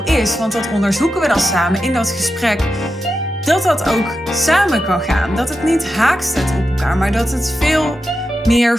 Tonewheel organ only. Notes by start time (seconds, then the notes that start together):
0.08 C#3 F4 G4 A#4
5.10 C4 F4 F#4 A4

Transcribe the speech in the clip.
is, want dat onderzoeken we dan samen in dat gesprek, dat dat ook samen kan gaan. Dat het niet haak staat op elkaar, maar dat het veel meer